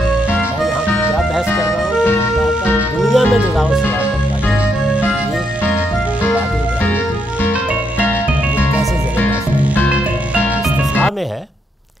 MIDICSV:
0, 0, Header, 1, 6, 480
1, 0, Start_track
1, 0, Key_signature, -5, "minor"
1, 0, Tempo, 296296
1, 935, Time_signature, 4, 2, 24, 8
1, 17963, End_track
2, 0, Start_track
2, 0, Title_t, "Accordion"
2, 0, Program_c, 0, 21
2, 0, Note_on_c, 0, 73, 91
2, 424, Note_off_c, 0, 73, 0
2, 470, Note_on_c, 0, 77, 99
2, 798, Note_off_c, 0, 77, 0
2, 947, Note_on_c, 0, 75, 104
2, 1387, Note_off_c, 0, 75, 0
2, 1411, Note_on_c, 0, 75, 96
2, 1860, Note_off_c, 0, 75, 0
2, 1904, Note_on_c, 0, 77, 90
2, 2347, Note_off_c, 0, 77, 0
2, 2382, Note_on_c, 0, 75, 96
2, 2826, Note_off_c, 0, 75, 0
2, 2862, Note_on_c, 0, 75, 98
2, 3083, Note_off_c, 0, 75, 0
2, 3096, Note_on_c, 0, 70, 86
2, 4473, Note_off_c, 0, 70, 0
2, 4785, Note_on_c, 0, 70, 90
2, 5229, Note_off_c, 0, 70, 0
2, 5254, Note_on_c, 0, 68, 88
2, 5703, Note_off_c, 0, 68, 0
2, 5744, Note_on_c, 0, 70, 76
2, 5851, Note_off_c, 0, 70, 0
2, 5991, Note_on_c, 0, 73, 86
2, 6447, Note_off_c, 0, 73, 0
2, 6472, Note_on_c, 0, 73, 82
2, 6913, Note_off_c, 0, 73, 0
2, 7191, Note_on_c, 0, 75, 95
2, 7633, Note_off_c, 0, 75, 0
2, 7669, Note_on_c, 0, 73, 83
2, 8112, Note_off_c, 0, 73, 0
2, 8148, Note_on_c, 0, 77, 98
2, 8480, Note_off_c, 0, 77, 0
2, 8621, Note_on_c, 0, 75, 91
2, 9068, Note_off_c, 0, 75, 0
2, 9098, Note_on_c, 0, 75, 85
2, 9591, Note_on_c, 0, 77, 88
2, 9595, Note_off_c, 0, 75, 0
2, 9810, Note_off_c, 0, 77, 0
2, 9822, Note_on_c, 0, 68, 77
2, 10045, Note_off_c, 0, 68, 0
2, 10057, Note_on_c, 0, 70, 82
2, 10283, Note_off_c, 0, 70, 0
2, 10293, Note_on_c, 0, 77, 76
2, 10744, Note_off_c, 0, 77, 0
2, 10789, Note_on_c, 0, 77, 84
2, 11010, Note_off_c, 0, 77, 0
2, 11033, Note_on_c, 0, 68, 78
2, 11275, Note_off_c, 0, 68, 0
2, 11278, Note_on_c, 0, 70, 75
2, 11514, Note_on_c, 0, 68, 76
2, 11518, Note_off_c, 0, 70, 0
2, 11756, Note_off_c, 0, 68, 0
2, 11756, Note_on_c, 0, 70, 70
2, 12196, Note_off_c, 0, 70, 0
2, 17963, End_track
3, 0, Start_track
3, 0, Title_t, "Clean electric guitar"
3, 0, Program_c, 1, 27
3, 12238, Note_on_c, 1, 72, 83
3, 12454, Note_off_c, 1, 72, 0
3, 12478, Note_on_c, 1, 73, 99
3, 12917, Note_off_c, 1, 73, 0
3, 12951, Note_on_c, 1, 77, 94
3, 13413, Note_off_c, 1, 77, 0
3, 13419, Note_on_c, 1, 75, 95
3, 13644, Note_off_c, 1, 75, 0
3, 13661, Note_on_c, 1, 73, 84
3, 14107, Note_off_c, 1, 73, 0
3, 14147, Note_on_c, 1, 70, 80
3, 15039, Note_off_c, 1, 70, 0
3, 16063, Note_on_c, 1, 72, 87
3, 16294, Note_off_c, 1, 72, 0
3, 16294, Note_on_c, 1, 73, 102
3, 16755, Note_off_c, 1, 73, 0
3, 16761, Note_on_c, 1, 77, 89
3, 17214, Note_off_c, 1, 77, 0
3, 17246, Note_on_c, 1, 75, 97
3, 17474, Note_off_c, 1, 75, 0
3, 17480, Note_on_c, 1, 73, 92
3, 17933, Note_off_c, 1, 73, 0
3, 17963, End_track
4, 0, Start_track
4, 0, Title_t, "Clean electric guitar"
4, 0, Program_c, 2, 27
4, 452, Note_on_c, 2, 61, 62
4, 461, Note_on_c, 2, 65, 62
4, 469, Note_on_c, 2, 70, 75
4, 789, Note_off_c, 2, 61, 0
4, 794, Note_off_c, 2, 65, 0
4, 798, Note_off_c, 2, 70, 0
4, 1410, Note_on_c, 2, 63, 70
4, 1419, Note_on_c, 2, 66, 55
4, 1426, Note_on_c, 2, 70, 71
4, 1749, Note_off_c, 2, 63, 0
4, 1753, Note_off_c, 2, 66, 0
4, 1757, Note_off_c, 2, 70, 0
4, 2376, Note_on_c, 2, 63, 67
4, 2388, Note_on_c, 2, 66, 51
4, 2390, Note_on_c, 2, 68, 69
4, 2715, Note_off_c, 2, 63, 0
4, 2715, Note_off_c, 2, 66, 0
4, 2720, Note_off_c, 2, 68, 0
4, 3330, Note_on_c, 2, 63, 65
4, 3337, Note_on_c, 2, 66, 59
4, 3346, Note_on_c, 2, 70, 71
4, 3670, Note_off_c, 2, 63, 0
4, 3674, Note_off_c, 2, 66, 0
4, 3678, Note_off_c, 2, 70, 0
4, 4297, Note_on_c, 2, 63, 76
4, 4305, Note_on_c, 2, 66, 69
4, 4318, Note_on_c, 2, 70, 77
4, 4634, Note_off_c, 2, 63, 0
4, 4639, Note_off_c, 2, 66, 0
4, 4642, Note_off_c, 2, 70, 0
4, 5255, Note_on_c, 2, 61, 63
4, 5264, Note_on_c, 2, 65, 64
4, 5274, Note_on_c, 2, 68, 66
4, 5593, Note_off_c, 2, 61, 0
4, 5599, Note_off_c, 2, 65, 0
4, 5601, Note_off_c, 2, 68, 0
4, 6217, Note_on_c, 2, 61, 67
4, 6224, Note_on_c, 2, 65, 59
4, 6230, Note_on_c, 2, 68, 63
4, 6554, Note_off_c, 2, 61, 0
4, 6555, Note_off_c, 2, 65, 0
4, 6561, Note_off_c, 2, 68, 0
4, 7170, Note_on_c, 2, 61, 70
4, 7180, Note_on_c, 2, 65, 52
4, 7185, Note_on_c, 2, 68, 72
4, 7512, Note_off_c, 2, 61, 0
4, 7514, Note_off_c, 2, 65, 0
4, 7519, Note_off_c, 2, 68, 0
4, 8133, Note_on_c, 2, 61, 63
4, 8144, Note_on_c, 2, 68, 73
4, 8146, Note_on_c, 2, 65, 53
4, 8474, Note_off_c, 2, 61, 0
4, 8476, Note_off_c, 2, 65, 0
4, 8479, Note_off_c, 2, 68, 0
4, 9095, Note_on_c, 2, 61, 68
4, 9106, Note_on_c, 2, 65, 52
4, 9109, Note_on_c, 2, 70, 74
4, 9436, Note_off_c, 2, 61, 0
4, 9437, Note_off_c, 2, 65, 0
4, 9442, Note_off_c, 2, 70, 0
4, 10059, Note_on_c, 2, 61, 62
4, 10064, Note_on_c, 2, 65, 63
4, 10080, Note_on_c, 2, 68, 60
4, 10397, Note_off_c, 2, 61, 0
4, 10401, Note_off_c, 2, 65, 0
4, 10404, Note_off_c, 2, 68, 0
4, 11018, Note_on_c, 2, 61, 70
4, 11025, Note_on_c, 2, 65, 64
4, 11033, Note_on_c, 2, 70, 78
4, 11357, Note_off_c, 2, 61, 0
4, 11360, Note_off_c, 2, 65, 0
4, 11364, Note_off_c, 2, 70, 0
4, 11971, Note_on_c, 2, 61, 70
4, 11987, Note_on_c, 2, 65, 59
4, 11990, Note_on_c, 2, 70, 74
4, 12315, Note_off_c, 2, 61, 0
4, 12317, Note_off_c, 2, 65, 0
4, 12323, Note_off_c, 2, 70, 0
4, 12925, Note_on_c, 2, 61, 73
4, 12937, Note_on_c, 2, 65, 59
4, 12940, Note_on_c, 2, 70, 83
4, 13272, Note_off_c, 2, 61, 0
4, 13274, Note_off_c, 2, 65, 0
4, 13277, Note_off_c, 2, 70, 0
4, 13885, Note_on_c, 2, 61, 71
4, 13892, Note_on_c, 2, 65, 58
4, 13901, Note_on_c, 2, 70, 58
4, 14229, Note_off_c, 2, 61, 0
4, 14234, Note_off_c, 2, 65, 0
4, 14235, Note_off_c, 2, 70, 0
4, 14853, Note_on_c, 2, 61, 88
4, 14857, Note_on_c, 2, 65, 73
4, 14877, Note_on_c, 2, 70, 73
4, 15193, Note_off_c, 2, 61, 0
4, 15197, Note_off_c, 2, 65, 0
4, 15200, Note_off_c, 2, 70, 0
4, 15805, Note_on_c, 2, 61, 82
4, 15817, Note_on_c, 2, 65, 65
4, 15823, Note_on_c, 2, 72, 95
4, 16149, Note_off_c, 2, 61, 0
4, 16151, Note_off_c, 2, 65, 0
4, 16157, Note_off_c, 2, 72, 0
4, 16768, Note_on_c, 2, 61, 78
4, 16782, Note_on_c, 2, 65, 57
4, 16787, Note_on_c, 2, 70, 85
4, 17110, Note_off_c, 2, 61, 0
4, 17113, Note_off_c, 2, 65, 0
4, 17118, Note_off_c, 2, 70, 0
4, 17735, Note_on_c, 2, 61, 70
4, 17740, Note_on_c, 2, 65, 65
4, 17754, Note_on_c, 2, 72, 69
4, 17963, Note_off_c, 2, 61, 0
4, 17963, Note_off_c, 2, 65, 0
4, 17963, Note_off_c, 2, 72, 0
4, 17963, End_track
5, 0, Start_track
5, 0, Title_t, "Upright bass"
5, 0, Program_c, 3, 32
5, 0, Note_on_c, 3, 34, 93
5, 358, Note_off_c, 3, 34, 0
5, 454, Note_on_c, 3, 41, 83
5, 839, Note_off_c, 3, 41, 0
5, 933, Note_on_c, 3, 39, 89
5, 1318, Note_off_c, 3, 39, 0
5, 1413, Note_on_c, 3, 34, 90
5, 1799, Note_off_c, 3, 34, 0
5, 1895, Note_on_c, 3, 39, 91
5, 2280, Note_off_c, 3, 39, 0
5, 2372, Note_on_c, 3, 34, 74
5, 2758, Note_off_c, 3, 34, 0
5, 2857, Note_on_c, 3, 39, 82
5, 3241, Note_off_c, 3, 39, 0
5, 3334, Note_on_c, 3, 34, 84
5, 3720, Note_off_c, 3, 34, 0
5, 3816, Note_on_c, 3, 39, 89
5, 4201, Note_off_c, 3, 39, 0
5, 4296, Note_on_c, 3, 34, 77
5, 4681, Note_off_c, 3, 34, 0
5, 4783, Note_on_c, 3, 37, 76
5, 5166, Note_off_c, 3, 37, 0
5, 5261, Note_on_c, 3, 32, 86
5, 5645, Note_off_c, 3, 32, 0
5, 5739, Note_on_c, 3, 37, 85
5, 6123, Note_off_c, 3, 37, 0
5, 6214, Note_on_c, 3, 32, 72
5, 6601, Note_off_c, 3, 32, 0
5, 6700, Note_on_c, 3, 37, 84
5, 7084, Note_off_c, 3, 37, 0
5, 7178, Note_on_c, 3, 32, 94
5, 7563, Note_off_c, 3, 32, 0
5, 7659, Note_on_c, 3, 37, 83
5, 8044, Note_off_c, 3, 37, 0
5, 8140, Note_on_c, 3, 32, 69
5, 8525, Note_off_c, 3, 32, 0
5, 8623, Note_on_c, 3, 34, 84
5, 9007, Note_off_c, 3, 34, 0
5, 9101, Note_on_c, 3, 41, 91
5, 9486, Note_off_c, 3, 41, 0
5, 9574, Note_on_c, 3, 34, 92
5, 9961, Note_off_c, 3, 34, 0
5, 10054, Note_on_c, 3, 41, 76
5, 10442, Note_off_c, 3, 41, 0
5, 10541, Note_on_c, 3, 34, 91
5, 10926, Note_off_c, 3, 34, 0
5, 11022, Note_on_c, 3, 41, 84
5, 11407, Note_off_c, 3, 41, 0
5, 11499, Note_on_c, 3, 34, 87
5, 11884, Note_off_c, 3, 34, 0
5, 11973, Note_on_c, 3, 41, 75
5, 12361, Note_off_c, 3, 41, 0
5, 12454, Note_on_c, 3, 34, 88
5, 13225, Note_off_c, 3, 34, 0
5, 13413, Note_on_c, 3, 37, 87
5, 13801, Note_off_c, 3, 37, 0
5, 13889, Note_on_c, 3, 37, 76
5, 14278, Note_off_c, 3, 37, 0
5, 14374, Note_on_c, 3, 34, 90
5, 15144, Note_off_c, 3, 34, 0
5, 15334, Note_on_c, 3, 37, 94
5, 15720, Note_off_c, 3, 37, 0
5, 15818, Note_on_c, 3, 37, 86
5, 16202, Note_off_c, 3, 37, 0
5, 16298, Note_on_c, 3, 34, 92
5, 17065, Note_off_c, 3, 34, 0
5, 17258, Note_on_c, 3, 37, 92
5, 17641, Note_off_c, 3, 37, 0
5, 17737, Note_on_c, 3, 37, 83
5, 17963, Note_off_c, 3, 37, 0
5, 17963, End_track
6, 0, Start_track
6, 0, Title_t, "Drums"
6, 448, Note_on_c, 9, 63, 69
6, 457, Note_on_c, 9, 73, 67
6, 610, Note_off_c, 9, 63, 0
6, 619, Note_off_c, 9, 73, 0
6, 700, Note_on_c, 9, 73, 70
6, 862, Note_off_c, 9, 73, 0
6, 931, Note_on_c, 9, 63, 32
6, 934, Note_on_c, 9, 74, 69
6, 1093, Note_off_c, 9, 63, 0
6, 1096, Note_off_c, 9, 74, 0
6, 1407, Note_on_c, 9, 63, 81
6, 1418, Note_on_c, 9, 73, 63
6, 1569, Note_off_c, 9, 63, 0
6, 1580, Note_off_c, 9, 73, 0
6, 1658, Note_on_c, 9, 73, 66
6, 1820, Note_off_c, 9, 73, 0
6, 1893, Note_on_c, 9, 63, 32
6, 1898, Note_on_c, 9, 74, 64
6, 2055, Note_off_c, 9, 63, 0
6, 2060, Note_off_c, 9, 74, 0
6, 2378, Note_on_c, 9, 73, 69
6, 2380, Note_on_c, 9, 63, 71
6, 2540, Note_off_c, 9, 73, 0
6, 2542, Note_off_c, 9, 63, 0
6, 2617, Note_on_c, 9, 73, 63
6, 2779, Note_off_c, 9, 73, 0
6, 2851, Note_on_c, 9, 74, 67
6, 2869, Note_on_c, 9, 63, 32
6, 3013, Note_off_c, 9, 74, 0
6, 3031, Note_off_c, 9, 63, 0
6, 3341, Note_on_c, 9, 63, 74
6, 3346, Note_on_c, 9, 73, 65
6, 3503, Note_off_c, 9, 63, 0
6, 3508, Note_off_c, 9, 73, 0
6, 3573, Note_on_c, 9, 73, 64
6, 3735, Note_off_c, 9, 73, 0
6, 3815, Note_on_c, 9, 74, 61
6, 3824, Note_on_c, 9, 63, 33
6, 3977, Note_off_c, 9, 74, 0
6, 3986, Note_off_c, 9, 63, 0
6, 4292, Note_on_c, 9, 73, 67
6, 4294, Note_on_c, 9, 63, 80
6, 4454, Note_off_c, 9, 73, 0
6, 4456, Note_off_c, 9, 63, 0
6, 4523, Note_on_c, 9, 73, 73
6, 4685, Note_off_c, 9, 73, 0
6, 4771, Note_on_c, 9, 74, 66
6, 4778, Note_on_c, 9, 63, 35
6, 4933, Note_off_c, 9, 74, 0
6, 4940, Note_off_c, 9, 63, 0
6, 5252, Note_on_c, 9, 63, 78
6, 5260, Note_on_c, 9, 73, 62
6, 5414, Note_off_c, 9, 63, 0
6, 5422, Note_off_c, 9, 73, 0
6, 5499, Note_on_c, 9, 73, 67
6, 5661, Note_off_c, 9, 73, 0
6, 5740, Note_on_c, 9, 63, 33
6, 5741, Note_on_c, 9, 74, 66
6, 5902, Note_off_c, 9, 63, 0
6, 5903, Note_off_c, 9, 74, 0
6, 6214, Note_on_c, 9, 63, 74
6, 6223, Note_on_c, 9, 73, 64
6, 6376, Note_off_c, 9, 63, 0
6, 6385, Note_off_c, 9, 73, 0
6, 6468, Note_on_c, 9, 73, 70
6, 6630, Note_off_c, 9, 73, 0
6, 6706, Note_on_c, 9, 74, 72
6, 6868, Note_off_c, 9, 74, 0
6, 7181, Note_on_c, 9, 63, 69
6, 7192, Note_on_c, 9, 73, 55
6, 7343, Note_off_c, 9, 63, 0
6, 7354, Note_off_c, 9, 73, 0
6, 7429, Note_on_c, 9, 73, 67
6, 7591, Note_off_c, 9, 73, 0
6, 7661, Note_on_c, 9, 63, 33
6, 7673, Note_on_c, 9, 74, 62
6, 7823, Note_off_c, 9, 63, 0
6, 7835, Note_off_c, 9, 74, 0
6, 8140, Note_on_c, 9, 63, 77
6, 8146, Note_on_c, 9, 73, 65
6, 8302, Note_off_c, 9, 63, 0
6, 8308, Note_off_c, 9, 73, 0
6, 8380, Note_on_c, 9, 73, 66
6, 8542, Note_off_c, 9, 73, 0
6, 8615, Note_on_c, 9, 74, 65
6, 8620, Note_on_c, 9, 63, 36
6, 8777, Note_off_c, 9, 74, 0
6, 8782, Note_off_c, 9, 63, 0
6, 9097, Note_on_c, 9, 63, 71
6, 9098, Note_on_c, 9, 73, 64
6, 9259, Note_off_c, 9, 63, 0
6, 9260, Note_off_c, 9, 73, 0
6, 9347, Note_on_c, 9, 73, 64
6, 9509, Note_off_c, 9, 73, 0
6, 9577, Note_on_c, 9, 74, 71
6, 9588, Note_on_c, 9, 63, 32
6, 9739, Note_off_c, 9, 74, 0
6, 9750, Note_off_c, 9, 63, 0
6, 10052, Note_on_c, 9, 73, 70
6, 10063, Note_on_c, 9, 63, 72
6, 10214, Note_off_c, 9, 73, 0
6, 10225, Note_off_c, 9, 63, 0
6, 10289, Note_on_c, 9, 73, 66
6, 10451, Note_off_c, 9, 73, 0
6, 10523, Note_on_c, 9, 74, 71
6, 10545, Note_on_c, 9, 63, 33
6, 10685, Note_off_c, 9, 74, 0
6, 10707, Note_off_c, 9, 63, 0
6, 11008, Note_on_c, 9, 73, 63
6, 11022, Note_on_c, 9, 63, 72
6, 11170, Note_off_c, 9, 73, 0
6, 11184, Note_off_c, 9, 63, 0
6, 11247, Note_on_c, 9, 73, 68
6, 11409, Note_off_c, 9, 73, 0
6, 11489, Note_on_c, 9, 74, 66
6, 11499, Note_on_c, 9, 63, 33
6, 11651, Note_off_c, 9, 74, 0
6, 11661, Note_off_c, 9, 63, 0
6, 11973, Note_on_c, 9, 73, 67
6, 11976, Note_on_c, 9, 63, 76
6, 12135, Note_off_c, 9, 73, 0
6, 12138, Note_off_c, 9, 63, 0
6, 12207, Note_on_c, 9, 73, 69
6, 12369, Note_off_c, 9, 73, 0
6, 12451, Note_on_c, 9, 56, 96
6, 12452, Note_on_c, 9, 63, 35
6, 12456, Note_on_c, 9, 74, 69
6, 12613, Note_off_c, 9, 56, 0
6, 12614, Note_off_c, 9, 63, 0
6, 12618, Note_off_c, 9, 74, 0
6, 12928, Note_on_c, 9, 63, 79
6, 12937, Note_on_c, 9, 73, 70
6, 12940, Note_on_c, 9, 56, 74
6, 13090, Note_off_c, 9, 63, 0
6, 13099, Note_off_c, 9, 73, 0
6, 13102, Note_off_c, 9, 56, 0
6, 13173, Note_on_c, 9, 73, 67
6, 13335, Note_off_c, 9, 73, 0
6, 13410, Note_on_c, 9, 63, 36
6, 13410, Note_on_c, 9, 64, 85
6, 13412, Note_on_c, 9, 74, 69
6, 13413, Note_on_c, 9, 56, 84
6, 13572, Note_off_c, 9, 63, 0
6, 13572, Note_off_c, 9, 64, 0
6, 13574, Note_off_c, 9, 74, 0
6, 13575, Note_off_c, 9, 56, 0
6, 13888, Note_on_c, 9, 63, 77
6, 13892, Note_on_c, 9, 56, 66
6, 13893, Note_on_c, 9, 73, 70
6, 14050, Note_off_c, 9, 63, 0
6, 14054, Note_off_c, 9, 56, 0
6, 14055, Note_off_c, 9, 73, 0
6, 14140, Note_on_c, 9, 73, 71
6, 14302, Note_off_c, 9, 73, 0
6, 14375, Note_on_c, 9, 63, 38
6, 14378, Note_on_c, 9, 74, 73
6, 14380, Note_on_c, 9, 56, 100
6, 14537, Note_off_c, 9, 63, 0
6, 14540, Note_off_c, 9, 74, 0
6, 14542, Note_off_c, 9, 56, 0
6, 14854, Note_on_c, 9, 73, 62
6, 14856, Note_on_c, 9, 63, 81
6, 14864, Note_on_c, 9, 56, 72
6, 15016, Note_off_c, 9, 73, 0
6, 15018, Note_off_c, 9, 63, 0
6, 15026, Note_off_c, 9, 56, 0
6, 15104, Note_on_c, 9, 73, 73
6, 15266, Note_off_c, 9, 73, 0
6, 15340, Note_on_c, 9, 63, 38
6, 15340, Note_on_c, 9, 64, 82
6, 15342, Note_on_c, 9, 56, 83
6, 15344, Note_on_c, 9, 74, 75
6, 15502, Note_off_c, 9, 63, 0
6, 15502, Note_off_c, 9, 64, 0
6, 15504, Note_off_c, 9, 56, 0
6, 15506, Note_off_c, 9, 74, 0
6, 15810, Note_on_c, 9, 63, 77
6, 15821, Note_on_c, 9, 73, 72
6, 15823, Note_on_c, 9, 56, 58
6, 15823, Note_on_c, 9, 66, 62
6, 15972, Note_off_c, 9, 63, 0
6, 15983, Note_off_c, 9, 73, 0
6, 15985, Note_off_c, 9, 56, 0
6, 15985, Note_off_c, 9, 66, 0
6, 16066, Note_on_c, 9, 73, 65
6, 16228, Note_off_c, 9, 73, 0
6, 16298, Note_on_c, 9, 63, 36
6, 16299, Note_on_c, 9, 56, 98
6, 16303, Note_on_c, 9, 74, 73
6, 16460, Note_off_c, 9, 63, 0
6, 16461, Note_off_c, 9, 56, 0
6, 16465, Note_off_c, 9, 74, 0
6, 16775, Note_on_c, 9, 56, 70
6, 16778, Note_on_c, 9, 63, 78
6, 16782, Note_on_c, 9, 73, 68
6, 16937, Note_off_c, 9, 56, 0
6, 16940, Note_off_c, 9, 63, 0
6, 16944, Note_off_c, 9, 73, 0
6, 17012, Note_on_c, 9, 73, 75
6, 17174, Note_off_c, 9, 73, 0
6, 17251, Note_on_c, 9, 74, 66
6, 17258, Note_on_c, 9, 56, 89
6, 17264, Note_on_c, 9, 63, 36
6, 17264, Note_on_c, 9, 64, 86
6, 17413, Note_off_c, 9, 74, 0
6, 17420, Note_off_c, 9, 56, 0
6, 17426, Note_off_c, 9, 63, 0
6, 17426, Note_off_c, 9, 64, 0
6, 17734, Note_on_c, 9, 63, 81
6, 17734, Note_on_c, 9, 73, 72
6, 17740, Note_on_c, 9, 56, 60
6, 17740, Note_on_c, 9, 66, 69
6, 17896, Note_off_c, 9, 63, 0
6, 17896, Note_off_c, 9, 73, 0
6, 17902, Note_off_c, 9, 56, 0
6, 17902, Note_off_c, 9, 66, 0
6, 17963, End_track
0, 0, End_of_file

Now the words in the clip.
تو میں یہاں کیا بحث کر رہا ہوں کہ اللہ کا دنیا میں جزا و سزا کا قانون ایک اولاد ابراہیم کے لیے بھی ہے۔ تو وہ کیسے زیر بحث آیا ہے؟ استثناء میں ہے